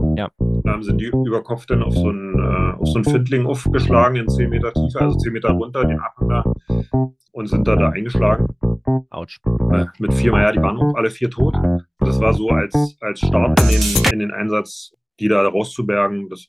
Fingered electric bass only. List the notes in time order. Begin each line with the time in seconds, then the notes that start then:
0.03 D#2
0.40 A#1
0.65 A#1
0.75 muted fingered electric bass stroke
0.89 A#1
1.13 C3
1.72 A#1
1.85 A#1
1.96 F2
2.34 C2
2.58 F1
2.69 muted fingered electric bass stroke
2.82 D#2
2.93 muted fingered electric bass stroke
3.06 D3
3.65 F1
3.79 F1
3.90 F2
4.27 C2
4.52 F1
4.62 muted fingered electric bass stroke
4.76 D#2
5.00 D3
5.10 F1
5.48 F2
5.83 D#2
6.21 A#1
6.45 A#1
6.56 muted fingered electric bass stroke
6.70 A#1
6.80 muted fingered electric bass stroke
6.93 C3
7.52 A#1
7.66 A#1
7.77 D#2
8.14 A#1
8.39 A#1
8.49 muted fingered electric bass stroke
8.63 A#1
8.87 C3
9.46 A#1
9.60 A#1
9.70 F2
10.08 C2
10.32 F1
10.43 muted fingered electric bass stroke
10.57 D#2
10.67 muted fingered electric bass stroke
10.81 D3
11.40 F1
11.53 F1
11.64 F2
12.02 C2
12.26 F1
12.36 muted fingered electric bass stroke
12.50 D#2
12.74 D3
13.23 F1
13.33 F2
13.47 D#2
13.57 D#2
13.95 A#1